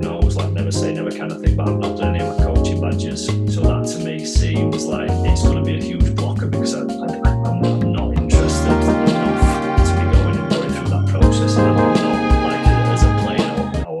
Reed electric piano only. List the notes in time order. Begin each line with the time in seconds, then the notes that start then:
Already playing: D#4 F4 G4 G#4 C5
0.73 G#3 D#4 F4 G4 C5
1.65 G#3 D#4 F4 G4 C5
1.83 G#4 F5
2.02 C5 G#5
2.19 G#4 F5
2.38 G4 D#5
2.53 A#3 D#4 F#4 G#4 C#5
3.62 A#3 D#4 F#4 G#4 D#5
4.54 A#3 D#4 F#4 G#4 C#5
4.92 F#4 D#5
5.09 A#4 F#5
5.28 C#5 A#5
5.43 A#3 C#4 F4 G4 C#5
6.52 G#3 C#4 F4 G4 C#5
6.59 A#3
6.89 F5
7.09 A#4 G5
7.25 C#5 A#5
7.45 F5
7.61 A#3 D4 F4 G#4 C5
8.32 A#3 D#4 F4 G4 C#5
8.69 A#3 D#4 F4 G4 A#4
8.87 A#3 D#4 F4 G4 D#5
11.21 A#3 D#4 G#4 A#4 C5
11.56 A#3 D#4 G4 G#4 C5
11.76 A#3 D#4 G#4 A#4 C5